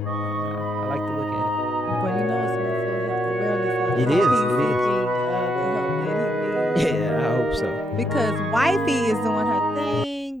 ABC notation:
X:1
M:4/4
L:1/8
Q:1/4=119
K:G#m
V:1 name="Flute section"
c'2 b2 a3 g | f2 e2 f4 | d'2 c'2 b f3 | d6- d z |
c'2 b2 a3 g |]
V:2 name="Oboe"
d2 d6 | c4 c4 | B4 B4 | B4 A3 z |
A G3 d4 |]
V:3 name="Clarinet"
D2 D6 | F4 F4 | F4 F4 | G4 =G3 z |
D2 C B, D2 D G |]
V:4 name="Harp"
[G,,B,DG]8 | [A,,CF]8 | [B,,B,DF]8 | [D,B,DG]4 [D,A,D=G]4 |
[G,,B,DG]8 |]
V:5 name="Bassoon" clef=bass
G,,6 B,,2 | A,,8 | B,,6 C,2 | D,2 B,2 A,2 =G,2 |
G,2 A,2 B,2 G,2 |]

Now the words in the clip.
no, but I, I like to look at it. Well, you know it's Mental Health Awareness Month. I It hope is, he's seeking uh, the help that he needs. Yeah, I hope so. because wifey is doing her thing.